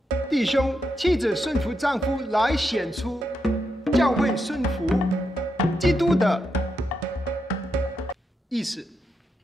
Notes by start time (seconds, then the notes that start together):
0.11 cowbell, djembe bass
0.24 djembe tone
0.48 cowbell, djembe slap
0.59 djembe bass
0.82 cowbell, djembe tone
1.07 djembe bass
1.32 cowbell
1.43 djembe slap
1.55 cowbell, djembe tone, djembe bass
2.02 cowbell, djembe bass
2.16 djembe tone
2.39 cowbell, djembe slap
2.50 djembe bass
2.74 cowbell
2.98 djembe bass
3.22 cowbell
3.35 djembe slap
3.45 A3, cowbell, djembe tone, djembe bass
3.87 D4
3.93 B3, bombo low, cowbell, low conga, djembe bass
4.06 bombo rim
4.16 A3, bombo rim, high conga, djembe tone
4.29 bombo rim, cowbell
4.54 bombo rim, djembe tone
4.64 cowbell, djembe slap, high conga, djembe bass
4.78 bombo rim, djembe slap
4.87 F#3, bombo low, low conga
5.01 bombo rim, djembe tone
5.11 cowbell, high conga
5.26 djembe slap
5.36 bombo rim, cowbell, djembe tone
5.59 bombo rim, djembe slap, high conga
5.64 E3
5.73 djembe tone
5.83 D3, bombo low, cowbell, low conga, djembe bass
5.96 bombo rim
6.07 F#3, bombo rim, djembe tone, high conga
6.20 bombo rim, cowbell
6.44 djembe tone
6.55 cowbell, djembe slap, high conga, djembe bass
6.67 bombo rim, djembe slap
6.78 bombo low, low conga
6.91 bombo rim, djembe tone
7.02 cowbell, high conga
7.15 djembe slap, djembe bass
7.26 bombo rim, cowbell, djembe tone
7.50 djembe slap, high conga
7.64 djembe tone
7.73 bombo low, cowbell, low conga, djembe bass
7.86 bombo rim
7.97 bombo rim, djembe tone
8.09 bombo rim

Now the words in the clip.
弟兄、妻子顺服丈夫来显出教会顺服基督的意思。